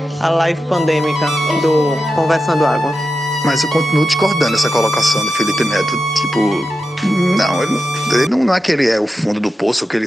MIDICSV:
0, 0, Header, 1, 3, 480
1, 0, Start_track
1, 0, Tempo, 500000
1, 7937, End_track
2, 0, Start_track
2, 0, Title_t, "Violin"
2, 0, Program_c, 0, 40
2, 703, Note_on_c, 0, 83, 71
2, 845, Note_off_c, 0, 83, 0
2, 854, Note_on_c, 0, 83, 72
2, 997, Note_on_c, 0, 85, 79
2, 1012, Note_off_c, 0, 83, 0
2, 1114, Note_on_c, 0, 83, 81
2, 1129, Note_off_c, 0, 85, 0
2, 1192, Note_on_c, 0, 88, 64
2, 1207, Note_off_c, 0, 83, 0
2, 1225, Note_on_c, 0, 86, 88
2, 1239, Note_off_c, 0, 88, 0
2, 1320, Note_on_c, 0, 85, 88
2, 1335, Note_off_c, 0, 86, 0
2, 1446, Note_on_c, 0, 83, 73
2, 1461, Note_off_c, 0, 85, 0
2, 2003, Note_on_c, 0, 81, 83
2, 2018, Note_off_c, 0, 83, 0
2, 2829, Note_off_c, 0, 81, 0
2, 2837, Note_on_c, 0, 83, 92
2, 3566, Note_on_c, 0, 85, 78
2, 3581, Note_off_c, 0, 83, 0
2, 4265, Note_on_c, 0, 86, 96
2, 4280, Note_off_c, 0, 85, 0
2, 4307, Note_on_c, 0, 88, 72
2, 4321, Note_off_c, 0, 86, 0
2, 4390, Note_on_c, 0, 86, 96
2, 4404, Note_off_c, 0, 88, 0
2, 5531, Note_on_c, 0, 85, 79
2, 5546, Note_off_c, 0, 86, 0
2, 6080, Note_on_c, 0, 83, 72
2, 6094, Note_off_c, 0, 85, 0
2, 6254, Note_on_c, 0, 85, 63
2, 6269, Note_off_c, 0, 83, 0
2, 6359, Note_on_c, 0, 83, 60
2, 6373, Note_off_c, 0, 85, 0
2, 6436, Note_on_c, 0, 81, 60
2, 6451, Note_off_c, 0, 83, 0
2, 6521, Note_on_c, 0, 83, 53
2, 6535, Note_off_c, 0, 81, 0
2, 6558, Note_on_c, 0, 86, 49
2, 6572, Note_off_c, 0, 83, 0
2, 6646, Note_on_c, 0, 85, 78
2, 6660, Note_off_c, 0, 86, 0
2, 7229, Note_on_c, 0, 86, 78
2, 7244, Note_off_c, 0, 85, 0
2, 7937, Note_off_c, 0, 86, 0
2, 7937, End_track
3, 0, Start_track
3, 0, Title_t, "Duduk"
3, 0, Program_c, 1, 69
3, 0, Note_on_c, 1, 50, 56
3, 5017, Note_off_c, 1, 50, 0
3, 5180, Note_on_c, 1, 50, 63
3, 7937, Note_off_c, 1, 50, 0
3, 7937, End_track
0, 0, End_of_file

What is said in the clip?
a live pandêmica do Conversando Água. Mas eu continuo discordando dessa colocação do Felipe Neto. Tipo, não, ele não, ele não é que ele é o fundo do poço, que ele